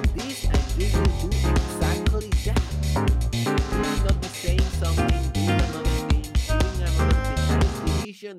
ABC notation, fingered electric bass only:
X:1
M:4/4
L:1/16
Q:"Swing 16ths" 1/4=119
K:Cm
V:1 name="Fingered electric bass" clef=bass
F,,, z2 F,,, z A,,,2 E,, F,,, z C,,2 z2 E,, z | B,,, z2 B,,, z D,,2 A,, B,,, z B,, z2 A,,, z A,,, | C,, z2 C,, z E,,2 B,, C,, z G,,2 z2 B,,, z | A,,, z2 A,,, z C,,2 E,, A,,, z E,,2 z2 E,, z |]